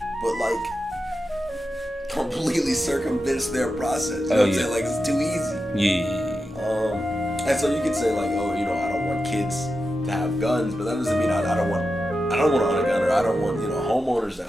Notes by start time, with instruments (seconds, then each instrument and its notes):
Already playing: harp B1 F#3 A#3 B3 D#4 A#4, clarinet G#5
0.14 clarinet A#5
0.32 clarinet B5
0.53 clarinet A#5
0.71 clarinet G#5
0.91 clarinet F#5
1.12 clarinet F5
1.29 clarinet D#5
1.49 clarinet C#5
2.27 clarinet B4
2.64 harp D#2, clarinet A#4
2.82 harp F#3
3.00 harp C#4
3.19 harp A#4
3.37 harp D#4, clarinet G#4
3.55 harp C#4
3.74 harp D#4, clarinet A#4
3.91 harp A#4
4.08 harp D#4
4.27 harp C#4
4.45 harp A#4, clarinet C#5
4.62 harp D#4
4.80 harp A#2, clarinet D#5
4.97 harp F#3
5.15 harp C#4
5.33 harp A#4
5.50 harp D#4, clarinet C#5
5.68 harp C#4
5.86 harp D#4, clarinet D#5
6.03 harp A#4
6.22 harp D#4
6.41 harp C#4
6.58 harp A#4, clarinet C#5
6.75 harp D#4
6.92 harp F2, clarinet F5
7.11 harp G#3
7.27 harp C4
7.45 harp G4
7.63 harp D#4, clarinet D#5
7.80 harp C4
7.97 harp D#4, clarinet F5
8.14 harp G4
8.32 harp D#4
8.49 harp C4
8.66 harp G4
8.83 harp D#4
8.99 harp C3
9.16 harp G#3
9.33 harp C4
9.51 harp G4
9.68 harp D#4
9.85 harp C4
10.03 harp D#4
10.20 harp G4
10.38 harp D#4
10.55 harp C4
10.73 harp G4
10.90 harp D#4
11.06 harp F#2, clarinet D#5
11.25 harp F3
11.43 harp A#3, clarinet C#5
11.61 harp G#4
11.78 harp C#4
11.95 harp A#3
12.11 harp C#4, clarinet G#4
12.30 harp G#4
12.46 harp C#4
12.64 harp A#3
12.82 harp G#4, clarinet C5
13.00 harp C#4
13.18 harp B1, clarinet A#4
13.36 harp D#3
13.54 harp B3, clarinet G#4
13.71 harp F#4
13.88 harp D#4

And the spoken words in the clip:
but like completely circumvents their process. You know Oh, what I'm yeah. saying? Like it's too easy. Yeah. Um, and so you could say like, oh, you know, I don't want kids to have guns, but that doesn't mean I, I don't want I don't want to own a gun or I don't want you know homeowners that